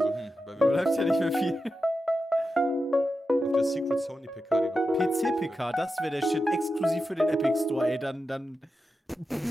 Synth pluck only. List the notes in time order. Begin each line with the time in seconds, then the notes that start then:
0.00 D#5
0.61 C#5
0.86 E5
1.10 E5
1.34 F#5
1.83 E5
2.08 E5
2.32 E5
2.56 F5
2.93 C#5
3.30 B4
3.54 C#5
3.91 C#5
4.52 E5
4.76 F#5
5.00 F#5
5.25 G#5
5.74 F#5
5.98 F#5
6.22 F#5
6.47 G#5
6.83 E5
7.20 D#5
7.44 E5
7.81 D#5